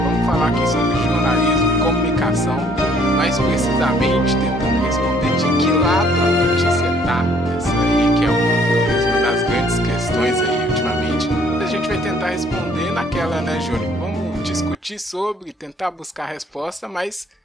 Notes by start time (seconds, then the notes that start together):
Already playing: A#1 D3 A#3 F4 A#4 G5 A#5
0.12 F3 D4, snare
0.31 A#1 F3 A#3 F4 A#4 F5 A#5, concert bass drum, snare
0.53 G3 C4 D#4 C5 C6, snare
0.73 F3 D4 F4 D5 D6, snare
0.94 A#1 G3 D#4 D#5 D#6, concert bass drum, snare
1.14 F3 F4
1.34 G3 D#4, snare
1.55 A#1 F3 F4, concert bass drum, snare
1.76 G3 D#4
1.95 F3 F4
2.16 A#1 G3 D#4 D#5, concert bass drum, snare
2.37 F3 F4 G5
2.57 G3 D#4 F5, snare
2.77 C2 D#3 D#4 G4 D#5 D#6, concert bass drum, snare
2.97 G3 D4 D#4 D5 D6
3.18 D#3 G4
3.38 C2 G3 C4 D#4 C5 D#5 C6, concert bass drum, snare
3.58 D#3 A#3 G4 A#4 A#5
3.81 G3 D#4
3.99 C2 D#3 C4 G4 C5 C6, concert bass drum, snare
4.19 G3 D#4 G4 G5
4.41 D#3 G4, snare
4.60 C2 G3 A#3 D#4 A#4 D#5 A#5, concert bass drum, snare
4.81 D#3 C4 G4 C5 C6
5.02 G3 D#4, snare
5.21 F1 F2 C4 F4 C5 C6, concert bass drum, snare
5.41 A3 D4 A4 D5 D6, snare
5.61 C4 D#4 F4 D#5 D#6, snare
5.82 F1 F2 A3 F4 A4 D5 F5 F6, concert bass drum, snare
6.03 C4 F4 C5
6.23 A3 A4 D5, snare
6.43 F1 F2 C4 F4 C5, concert bass drum, snare
6.64 A3 A4 D#5
6.84 C4 F4 F5
7.03 F1 F2 A3 A4, concert bass drum, snare
7.26 C4 F4
7.45 A3 A4, snare
7.64 A#1 A#2 A#3 D4 F4 D5 G5 D6, concert bass drum, snare, crash
7.86 A#3 F4
8.07 A#3 F4
8.25 A#1 A#3 F4 A#4 F5 A#5 A#6, concert bass drum, snare
8.47 A#3 F4 D#5
8.66 A#3 F4 D5
8.87 A#1 A#3 F4 G4 G5 G6, concert bass drum, snare
9.08 A#3 F4
9.28 A#3 F4, snare
9.46 A#1 A#3 F4 F5 G5 F6, concert bass drum, snare
9.67 A#3 F4 F5
9.87 A#3 F4 D5, snare
10.07 D#2 A#3 F#4 D#5 F#5 F#6, concert bass drum, snare
10.28 A#3 F#4 F#5, snare
10.48 A#3 F#4 D#5, snare
10.67 D#2 A#3 F#4 D#5 F#5 F#6, concert bass drum, snare
10.89 A#3 F#4
11.09 A#3 D4 F#4 D5 D6, snare
11.29 D#2 A#3 D#4 F#4 D#5 F#5 D#6, concert bass drum, snare
11.49 A#3 F#4 F5
11.69 A#3 F#4 D#5
11.90 D#2 A#3 F#4 F#5, concert bass drum, snare
12.10 A#3 F#4
12.31 A#3 F#4, snare
12.51 F1 F2 A#3 F4 D5 F5 F6, concert bass drum, snare
12.70 A#3 D4 F4 D5 D6
12.92 A#3 F4
13.11 F1 F2 A#3 C4 F4 C5 F5 C6, concert bass drum, snare
13.32 A#3 F4 A#4 A#5
13.53 A#3 F4
13.72 F1 F2 A3 C4 F4 C5 D#5 C6, concert bass drum, snare
13.93 G3 A3 F4 G4 G5
14.14 A3 F4 A4 A5, snare
14.34 F1 F2 D3 A3 D4 F4 D5 D6, concert bass drum, snare
14.55 A3 F4